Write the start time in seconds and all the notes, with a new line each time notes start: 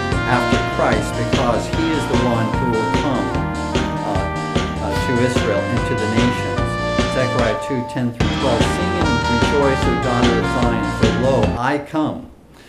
Already playing: F3 G#3 A#3 C4 F4 G4
0.12 A#1 A#2 D#3 A#3 D#4 F4, kick, closed hi-hat
0.32 A#1 A#3 D#4 F4, open hi-hat
0.51 A#1 A#2 D#3 A#3 C4 D#4 F4, kick, snare, closed hi-hat
0.71 C2 A#3 D4 D#4 F4 G#4, open hi-hat
0.83 A#4
0.92 A#1 D#3 F3 A#3 D#4 F4, kick, closed hi-hat
1.12 A#1 A#3 D4 D#4 F4, open hi-hat
1.33 A#1 A#2 D#3 A#3 C4 D#4 F4, kick, snare, closed hi-hat
1.52 A#1 A#3 D#4 F4, open hi-hat
1.72 A#1 A#2 D3 F3 C4 D4 A#4, kick, crash
1.92 A#1 F3 C4 D4, open hi-hat
2.12 A#1 A#2 D3 F3 C4 D4 A#4 C5, kick, snare, closed hi-hat
2.33 A#2 F3 C4 D4, open hi-hat
2.53 A#1 D3 F3 C4 D4 A#4, kick, closed hi-hat
2.72 A#2 F3 C4 D4 A#4, open hi-hat
2.94 A#1 A#2 D3 F3 C4 D4 A#4, kick, snare, closed hi-hat
3.12 A#1 C4 D4 G4, open hi-hat
3.16 F3
3.31 D#2 F4, kick, closed hi-hat
3.35 D#3 G3 A#3 D4
3.53 D#2 G3 A#3 D4, open hi-hat
3.72 D#2 D#3 G3 A#3 D#4 G4, kick, snare, closed hi-hat
3.76 D4
3.94 D#3 G3 A#3 D4, open hi-hat
4.12 D#2 D#3 G4, kick
4.16 G3 A#3 D4 G4, closed hi-hat
4.35 D#3 G3 A#3 D4, open hi-hat
4.55 D#2 D#3 G3 A#3 D4 G4, kick, snare, closed hi-hat
4.75 D#2 G3 A#3 D4, open hi-hat
4.92 B4
4.96 G1 G2 D3 F3 B3 D4, kick, closed hi-hat
5.16 G1 F3 B3 D4 F4, open hi-hat
5.34 G1 G2 D3 F3 B3 D4 G4 C5, kick, snare, closed hi-hat
5.56 G2 F3 B3 D4 F4, open hi-hat
5.74 G1 D3 G4 B4, kick, closed hi-hat
5.79 F3 B3 D4
5.97 G2 F3 B3 D4, open hi-hat
6.15 G1 G2 D3 G4 B4, kick, snare, closed hi-hat
6.19 F3 B3 D4
6.37 G1 F3 B3 D4 F4, open hi-hat
6.57 A#1 A#2 F3 G#3 D4 D5, kick, closed hi-hat
6.78 A#1 F3 G#3 D4, open hi-hat
6.98 A#1 A#2 F3 G#3 D4 G#4, kick, snare, closed hi-hat
7.18 A#2 F3 G#3 D4, open hi-hat
7.39 kick, crash
8.20 D#2 D#3 G3 A#3 D4, kick, crash
8.40 D#2 G3 A#3 D4, open hi-hat
8.60 D#2 D#3 G3 A#3 D4, kick, snare, closed hi-hat
8.64 G4
8.80 F2 G3 A#3 D4 G4, open hi-hat
9.01 D#2 D#3 G3 A#3 D4 A#4, kick, closed hi-hat
9.21 D#2 G3 A#3 D4 A#4, open hi-hat
9.41 D#2 D#3 G3 A#3 D4, kick, snare, closed hi-hat
9.61 D#2 G3 A#3 D4 G4, open hi-hat
9.81 A#1 A#2 F3 A#3 C#4 G#4, kick, closed hi-hat
10.02 A#1 F3 A#3 C#4 F4 G4, open hi-hat
10.22 A#1 A#2 F3 A#3 C#4 G4, kick, snare, closed hi-hat
10.42 C2 F3 A#3 C#4 F4 A#4, open hi-hat
10.62 A#1 A#2 F3 A#3 C#4 F4, kick, closed hi-hat
10.83 A#1 F3 A#3 C#4 F4, open hi-hat
11.02 A#1 A#2 F3 A#3 C#4, kick, snare, closed hi-hat
11.23 A#1 F3 A#3 C#4 F4, open hi-hat
11.42 F1 F2 C3 F3 G#3 C4, kick, closed hi-hat